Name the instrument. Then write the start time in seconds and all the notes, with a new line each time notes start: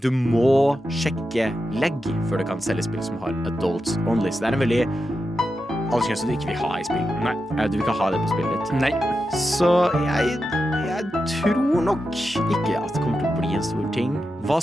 grand piano
0.25 A1 A2
0.55 A3 C#4 E4
0.85 E2 E3
1.16 A3 C#4 E4
1.45 A1 A2
1.75 G#3 D4 E4
2.05 A1 A2
2.35 G#3 D4 E4
2.66 A1 A2
2.96 A3 C#4 E4
3.26 E2 E3
3.58 A3 C#4 E4
3.87 A1 A2
4.17 G#3 D4 E4
4.47 A1 A2
4.78 G#1 G#2
5.09 A1 A2
5.39 A3 C#4 E4 B4 B5
5.58 C#5 C#6
5.69 A1 A2 G4 G5
5.89 A4 A5
6.01 A3 C#4 E4 B4 B5
6.19 A4 A5
6.28 D2 D3
6.48 F#4 F#5
6.60 A3 C#4 F#4 G#4 G#5
6.86 A2 A5
6.90 A1 F#4 F#5
7.09 G#4 G#5
7.21 A3 C#4 F#4 A4 A5
7.50 D2 D3
7.80 A3 D4 F4 C#5 C#6
8.00 D5 D6
8.12 A1 A2 A4 A5
8.31 B4 B5
8.43 A3 C#4 E4 C#5 C#6
8.60 A4 A5
8.71 C#2 C#3
8.92 E4 E5
9.01 A3 C#4 E4 G#4 G#5
9.28 A5
9.33 C#2 C#3 F#4 F#5
9.52 G#4 G#5
9.62 A3 C#4 E4 A4 A5
9.83 C#6
9.88 E6
9.93 D2 D3 D5 D6
10.18 F#5 F#6
10.23 A3 B3 F#4
10.42 A5 A6
10.52 D#2 D#3 G#5 G#6
10.72 F#5 F#6
10.83 A3 C4 F#4
11.13 E2 E3 E5 E6
11.43 G#3 B3 E4 D5 D6
11.73 B1 B2
12.05 G#3 B3 E4
12.35 A1 A2 C#5 C#6
12.53 B4 B5
12.63 A3 C#4 E4 A4 A5
12.83 G#4 G#5
12.94 D2 D3 A3 D4 F#4 A4 A5
13.14 F#4 F#5
13.23 E2 E3 G#3 D4 E4 E5
13.43 G#4 G#5
13.53 A1 A2 A4 A5
13.83 G#2 G#3
14.14 F#2 F#3
14.44 G#2 G#3